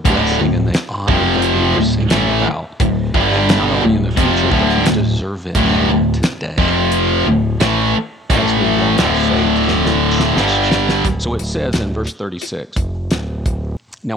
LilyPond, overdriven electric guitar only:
\new Staff \with { instrumentName = "Overdriven electric guitar" } { \clef bass \time 4/4 \key g \lydian \tempo 4 = 87 <d, a, d>8 <d, a,>8 r8 <f, c f>4 <d, a,>8 <a, e a>8 r8 | <d, a,>8 <g, d g>4 <d, a,>8 <f, c f>8 <d, a, d>8 <d, a,>8 r8 | <d, a, d>8 <d, a,>8 r8 <f, c f>4 <d, a,>8 <a, e a>8 r8 | <a, e a>4 <d, a, d>2 <g, d g>4 |
r1 | }